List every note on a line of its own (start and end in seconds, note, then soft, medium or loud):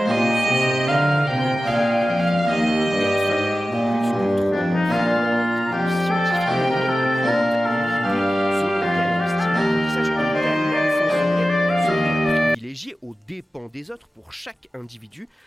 0.00 0.13 C5 medium
0.06 1.60 A#3 medium
0.06 1.61 D#4 medium
0.06 1.62 G4 medium
0.10 0.48 A#2 medium
0.10 0.45 A#2 medium
0.10 0.89 G4 medium
0.10 0.90 D#5 loud
0.49 0.84 C3 medium
0.49 0.89 C3 medium
0.87 1.23 D3 medium
0.87 1.26 D3 medium
0.87 1.67 A#4 medium
0.87 1.29 F5 loud
1.26 1.66 C3 medium
1.26 1.63 C3 medium
1.26 1.69 G5 loud
1.63 2.44 A#3 medium
1.63 2.45 D4 soft
1.63 2.46 G#4 soft
1.67 2.07 A#2 medium
1.67 2.04 A#2 medium
1.67 2.19 G#4 medium
1.67 1.76 F5 medium
1.75 1.84 G5 medium
1.83 1.93 F5 medium
1.92 2.03 G5 medium
2.01 2.11 F5 medium
2.07 2.48 F2 medium
2.07 2.45 F2 medium
2.07 2.21 G5 medium
2.20 2.50 F5 medium
2.45 2.89 D#2 medium
2.45 3.26 A#3 medium
2.45 4.88 D#4 soft
2.45 4.89 G4 soft
2.45 4.49 G4 medium
2.50 2.86 D#2 medium
2.50 4.09 D#5 loud
2.90 3.32 G2 medium
2.90 3.27 G2 medium
3.31 3.71 G#2 medium
3.31 3.68 G#2 medium
3.72 4.13 A#2 medium
3.72 4.08 A#2 medium
4.12 4.52 G2 medium
4.12 4.49 G2 medium
4.51 4.92 F2 medium
4.51 4.89 F2 medium
4.51 4.61 D4 medium
4.73 4.93 D#4 medium
4.89 5.68 A#2 medium
4.89 6.44 A#3 soft
4.89 6.45 D4 soft
4.89 5.71 F4 medium
4.89 6.46 F4 soft
4.93 5.68 A#2 soft
4.93 5.34 F5 medium
5.32 5.74 A#5 medium
5.72 6.48 F2 soft
5.72 6.46 F2 soft
5.72 6.12 G4 medium
5.72 7.29 G5 medium
6.11 6.33 A4 medium
6.31 6.51 F4 medium
6.46 7.28 C3 soft
6.46 7.23 C3 soft
6.46 7.23 A3 soft
6.46 7.24 D#4 soft
6.46 6.69 G4 medium
6.70 6.90 A#4 medium
6.89 7.29 A4 medium
7.23 8.04 A#2 medium
7.23 9.52 A#3 soft
7.23 9.52 D4 soft
7.23 9.53 F4 soft
7.27 8.00 A#2 soft
7.27 7.67 A#4 medium
7.27 9.57 F5 medium
7.66 8.04 A4 medium
8.04 8.77 G2 soft
8.04 8.83 G2 soft
8.04 8.84 G4 medium
8.81 9.57 F2 medium
8.81 9.54 F2 soft
8.81 9.21 F4 medium
9.20 9.42 G4 medium
9.40 9.59 A4 medium
9.54 10.33 D#2 medium
9.54 11.05 A#3 soft
9.54 11.06 D#4 soft
9.54 11.06 G4 soft
9.54 10.15 A#4 medium
9.54 10.37 G5 medium
9.59 10.31 D#2 soft
10.16 10.34 D5 medium
10.34 11.09 D#3 medium
10.34 11.07 D#3 soft
10.34 10.74 C5 medium
10.34 11.13 D#5 medium
10.73 11.11 D5 medium
11.07 11.82 G#3 soft
11.07 11.83 D4 soft
11.07 11.84 G#4 soft
11.11 11.85 F2 medium
11.11 11.83 F2 soft
11.11 11.51 C5 medium
11.11 12.55 D5 medium
11.49 11.71 D5 medium
11.70 11.90 F5 medium
11.83 12.55 A#3 soft
11.83 12.55 G4 soft
11.87 12.55 D#2 soft
11.87 12.55 D#2 medium
11.87 12.27 D#5 medium
12.25 12.55 D5 medium